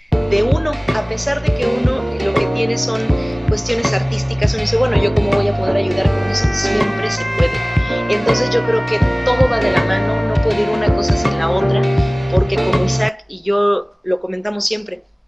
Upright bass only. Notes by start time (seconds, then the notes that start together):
0.13 G1
0.87 A#1
1.61 D2
2.36 B1
3.09 A#1
3.83 C2
4.57 A1
5.32 G#1
5.69 G1
6.05 G1
6.79 A1
7.53 A#1
8.27 B1
9.02 A#1
9.76 A1
10.50 D2
11.24 C#2
11.62 C2
12.73 C2